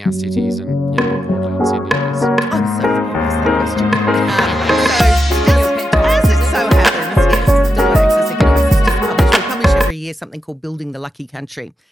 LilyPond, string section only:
\new Staff \with { instrumentName = "String section" } { \time 4/4 \key des \major \tempo 4 = 97 << { <ges, ges des' des''>1 | <aes, aes ees' c''>1 | <des' f'>1 | <bes ges'>1 | } \\ { bes1~ | bes1 | aes1 | aes1 | } >> }